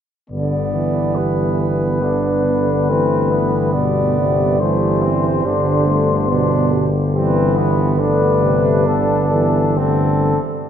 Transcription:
0.30 G1 D3 B3 D5
0.74 E3
1.16 G3 B4
1.60 B4
2.02 D3 B3 D4
2.46 D3
2.89 E3 A3 C4
3.32 B3
3.73 B2 G3 D5
4.18 C3
4.60 E3 A3 C5
5.03 C4
5.43 G1 D3 G3 D4
5.87 A3
6.28 B2 B3 D4
6.72 G3
7.15 E3 G3 C4 B4
7.57 B3
7.99 D3 A3 D4 B4
8.43 C3
8.85 D3 B3 A4
9.31 E3
9.77 D3 A3 C4 A4

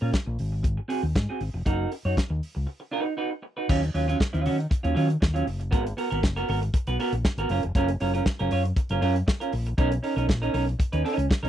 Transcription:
0.01 A#2 C#4 F4 A#4
0.12 muted clean electric guitar stroke, kick, snare, closed hi-hat
0.26 A#1, muted clean electric guitar stroke
0.39 G#1, open hi-hat
0.52 muted clean electric guitar stroke
0.63 muted clean electric guitar stroke, kick, closed hi-hat
0.77 muted clean electric guitar stroke
0.88 C4 F#4 G#4, open hi-hat
1.03 D#2, muted clean electric guitar stroke
1.15 G#2, muted clean electric guitar stroke, kick, snare, closed hi-hat
1.29 C4 F#4 G#4
1.41 G#1, muted clean electric guitar stroke, open hi-hat
1.54 F1, muted clean electric guitar stroke
1.66 F#1 D#4 F#4 A#4, kick, closed hi-hat
1.92 muted clean electric guitar stroke, open hi-hat
2.05 F#2 D#4 F#4 C#5
2.17 muted clean electric guitar stroke, kick, snare, closed hi-hat
2.30 D#2, muted clean electric guitar stroke
2.43 open hi-hat
2.55 C#2, muted clean electric guitar stroke
2.67 muted clean electric guitar stroke
2.80 muted clean electric guitar stroke
2.91 D#4 F#4 B4
3.05 muted clean electric guitar stroke
3.17 D#4 F#4 B4
3.31 muted clean electric guitar stroke
3.42 muted clean electric guitar stroke
3.57 D#4 F#4 B4
3.69 D#2 F#3 C#4 F4, kick, crash
3.82 muted clean electric guitar stroke, closed hi-hat
3.94 D#2 F#3 C#4 F4, open hi-hat
4.08 F#3 C#4 F4, closed hi-hat
4.20 muted clean electric guitar stroke, kick, snare
4.33 D#2 F#3 C#4 F4, closed hi-hat
4.46 D#3 F#3 C#4 F#4, open hi-hat
4.58 muted clean electric guitar stroke, closed hi-hat
4.70 muted clean electric guitar stroke, kick, closed hi-hat
4.83 D#2 F#3 C#4 F4, closed hi-hat
4.95 D#3 F#3 C#4 F4, open hi-hat
5.09 muted clean electric guitar stroke, closed hi-hat
5.21 D#2, muted clean electric guitar stroke, kick, snare
5.34 F#3 C#4 F4, closed hi-hat
5.46 F#1, muted clean electric guitar stroke, open hi-hat
5.60 muted clean electric guitar stroke, closed hi-hat
5.71 G#1 B3 F#4 A#4, kick, closed hi-hat
5.85 muted clean electric guitar stroke, closed hi-hat
5.97 B3 F#4 A#4, open hi-hat
6.10 G#1 B3 F#4 A#4, closed hi-hat
6.22 F#1, muted clean electric guitar stroke, kick, snare
6.36 B3 F#4 A#4, closed hi-hat
6.48 G#1 B3 F#4 A#4, open hi-hat
6.62 muted clean electric guitar stroke, closed hi-hat
6.74 muted clean electric guitar stroke, kick, closed hi-hat
6.87 B1 B3 F#4 B4, closed hi-hat
6.99 B3 F#4 A#4, open hi-hat
7.13 A#1, muted clean electric guitar stroke, closed hi-hat
7.25 muted clean electric guitar stroke, kick, snare
7.37 G#1 B3 F#4 A#4, closed hi-hat
7.49 F#1 C#4 F4 A#4, open hi-hat
7.63 F1, muted clean electric guitar stroke, closed hi-hat
7.75 F#1 C#4 F4 A#4, kick, closed hi-hat
7.88 muted clean electric guitar stroke, closed hi-hat
8.00 F#1 C#4 F4 A#4, open hi-hat
8.14 C#4 F4 A#4, closed hi-hat
8.25 muted clean electric guitar stroke, kick, snare
8.39 F#1 C#4 F4 A#4, closed hi-hat
8.51 F#2 C#4 F4 C#5, open hi-hat
8.65 muted clean electric guitar stroke, closed hi-hat
8.76 muted clean electric guitar stroke, kick, closed hi-hat
8.89 F#1 C#4 F4 A#4, closed hi-hat
9.01 F#2 C#4 F4 A#4, open hi-hat
9.15 muted clean electric guitar stroke, closed hi-hat
9.27 muted clean electric guitar stroke, kick, snare
9.40 C#4 F4 A#4, closed hi-hat
9.53 A#1, muted clean electric guitar stroke, open hi-hat
9.66 muted clean electric guitar stroke, closed hi-hat
9.78 B1 C#4 D#4 A#4, kick, closed hi-hat
9.91 muted clean electric guitar stroke, closed hi-hat
10.03 C#4 D#4 A#4, open hi-hat
10.16 B1 C#4 D#4 A#4, closed hi-hat
10.28 A#1, muted clean electric guitar stroke, kick, snare
10.42 C#4 D#4 A#4, closed hi-hat
10.53 B1 C#4 D#4 A#4, open hi-hat
10.67 muted clean electric guitar stroke, closed hi-hat
10.79 muted clean electric guitar stroke, kick, closed hi-hat
10.92 D#2 C#4 D#4 B4, closed hi-hat
11.04 C#4 D#4 A#4, open hi-hat
11.17 C#2, muted clean electric guitar stroke, closed hi-hat
11.29 muted clean electric guitar stroke, kick, snare
11.43 B1 C#4 D#4 A#4, closed hi-hat

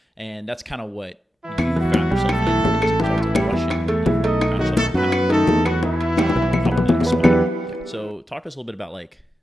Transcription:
1.43 E3 E4
1.58 E2, high bongo, high conga, high timbale, claves
1.76 E3 F#3 E4 F#4, high conga
1.94 high bongo, high conga, high timbale, low timbale
2.11 B1 G3 G4, high bongo, high conga
2.29 A3 A4, high bongo, high conga, high timbale, claves
2.47 E3 E4, high bongo, high conga, high timbale
2.64 A1, high bongo, low bongo, high conga, low timbale
2.82 A3 A4, high bongo, high timbale, claves
3.00 E3 G3 E4 G4, high bongo, high conga
3.18 E3 E4, high conga, high timbale
3.35 G3 G4, high bongo, high conga, high timbale, low timbale, claves
3.52 E2 E3 E4, high bongo, high conga
3.70 high bongo, high conga, high timbale, claves
3.88 A3 A4, high bongo, high conga, high timbale
4.06 B1 E3 E4, high bongo, low bongo, high conga, low timbale
4.23 A3 D#4 A4 D#5, high bongo, high conga, high timbale
4.41 high bongo, high conga, high timbale, claves
4.59 D#3 F#3 D#4 F#4, high conga
4.77 A3 A4, high bongo, high conga, high timbale, low timbale
4.94 F#2 F#3 B3 F#4 B4, high bongo, high conga
5.12 high bongo, high conga, high timbale, claves
5.29 D#3 A3 D#4 A4, high bongo, high conga, high timbale
5.47 E2, high bongo, low bongo, high conga, low timbale
5.65 F#3 B3 F#4 B4, high bongo, high timbale, claves
5.83 E3 E4, high bongo, high conga
6.01 high conga, high timbale
6.17 G3 G4, high bongo, high conga, high timbale, claves
6.29 high bongo, high timbale
6.36 B1 E3 E4, high conga
6.42 high timbale
6.53 low bongo, high conga, claves
6.65 low bongo, high timbale
6.71 B3 B4, high conga
6.78 low bongo
6.88 E2 E3 E4, low bongo, high conga
7.00 low bongo, low timbale
7.06 B3 B4, high conga
7.12 low bongo, low timbale
7.23 E2 E3 B3 D4 E4 G4 B4, low bongo, low conga, low timbale, claves

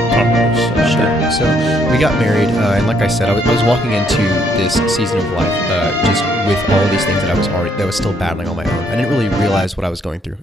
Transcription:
Already playing: A#2 F3 A#3 D4 F4 A#4 A#5
0.09 A#1 A#2 F3 F4 A#4 D5 F5 A#5, concert bass drum, snare
0.23 F5
0.31 F3 F4 A#4 D5 A#5, snare
0.45 F4
0.52 F3 A#3 D4 F4 A#4, snare
0.56 A#4 D5 A#5
0.67 A#3
0.74 D#2 D#3 G3 A#3 D#4 A#4 D#5 G5, concert bass drum, snare, crash
0.78 D#3
0.88 A#3
0.98 G3 D#4 A#4 D#5 G5
1.10 G4
1.17 G3 D#4 G4 A#4 D#5 G5
1.22 G5, snare
1.32 D#5
1.42 D#2 D#3 G3 D#4 A#4 D#5 G5, concert bass drum, snare
1.54 A#5
1.64 G3 D#4 A#4 D#5 G5
1.76 A#4
1.86 G3 C4 D#4 G4 A#4 C5 D#5 G5
1.98 D#4
2.09 A#1 A#2 F3 A#3 D4 A#4 D5 F5, concert bass drum, snare
2.22 F3
2.32 F3 A#3 D4 A#4 D5 F5
2.44 D4
2.53 F3 D4 F4 A#4 D5 F5
2.58 F5
2.66 A#4
2.75 A#1 A#2 F3 D4 A#4 D5 F5, concert bass drum, snare
2.80 F5
2.88 F5
2.99 F3 D4 A#4 D5 F5
3.11 F4
3.21 F3 D4 F4 A#4 D5 F5
3.34 A#3
3.44 A#1 A#2 D3 A#3 F4, concert bass drum, snare, crash
3.65 A#3 G#4
3.86 A#1 A#2 A#3 D#4 F4 G4 D#5
4.08 A#1 A#2 D3 A#3 D4 F4 D5, concert bass drum, snare
4.30 A#1 A#2 F3 D4
4.51 A#1 A#2 A#3 F4
4.73 D#2 D#3 A#3 F#4 A#4, concert bass drum, snare
4.96 A#3 G#4
5.16 D#2 A#3 F#4, snare
5.39 D#2 D#3 A#3 D#4 G#4 D#5, concert bass drum, snare
5.60 D#2 F#3 D#4
5.81 D#2 A#3 F4 F#4 F5, snare
6.03 G1 G2 D3 A#3 G4, concert bass drum, snare
6.25 A#3 A#4
6.45 G1 G2 A#3 D#4 G4 D#5
6.67 G1 G2 D3 A#3 D4 A#4 D5, concert bass drum, snare
6.90 G1 G2 D3 G3 D4 C5
7.10 G1 G2 A#3 G4 A#4
7.33 G#1 G#2 D#3 G#3 C4 G#4 C5, concert bass drum, snare
7.56 C4
7.78 G#1 G#2 G#3 C4 D#4 G#4, snare
7.99 G#1 G#2 F3 C4, concert bass drum, snare
8.22 G#1 G#2 D#3 G3
8.43 G#1 G#2 G#3 C4 G#4, snare
8.65 A#1 A#2 D3 F3 D4 G4 D5, concert bass drum, snare, crash
8.87 A#3 F4
9.08 A#1 A#2 A#3 D4 F4 A#4
9.12 A#3
9.28 A#1 A#2 D3 F3 A#3 F4 F5, concert bass drum, snare
9.51 A#1 A#2 F3 A#3 G4 G5

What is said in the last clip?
Talk to us about sure. that. So we got married, uh, and like I said, I was, I was walking into this season of life uh, just with all of these things that I was already that I was still battling on my own. I didn't really realize what I was going through.